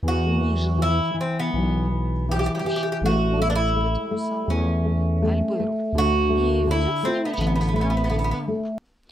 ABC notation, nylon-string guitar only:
X:1
M:4/4
L:1/8
Q:1/4=82
K:Em
V:1 name="Nylon-string guitar" clef=bass
E, E, E, E, E, E, E, E, | A, A, A, A, A, A, A, A, | D, A, D, A, D, A, D, A, |]